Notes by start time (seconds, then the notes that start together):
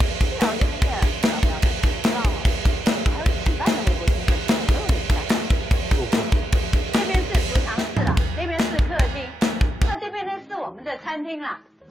0.00 kick, crash
0.21 kick, crash
0.41 snare, crash
0.61 kick, crash
0.82 kick, crash
1.02 kick, crash
1.23 snare, crash
1.43 kick, crash
1.62 kick, crash
1.83 kick, crash
2.04 snare, crash
2.24 kick, crash
2.45 kick, crash
2.65 kick, crash
2.86 snare, crash
3.06 kick, crash
3.26 kick, crash
3.46 kick, crash
3.66 snare, crash
3.87 kick, crash
4.07 kick, crash
4.28 kick, crash
4.48 snare, crash
4.68 kick, crash
4.89 kick, crash
5.10 kick, crash
5.29 snare, crash
5.50 kick, crash
5.71 kick, crash
5.91 kick, crash
6.12 snare, crash
6.32 kick, crash
6.52 kick, crash
6.73 kick, crash
6.93 snare, crash
7.14 kick, crash
7.34 kick, crash
7.55 kick, crash
7.78 snare
7.97 mid tom
8.07 floor tom
8.17 kick, china
8.58 snare, china
8.79 kick
8.99 kick, china
9.41 snare, china
9.61 kick
9.81 kick, china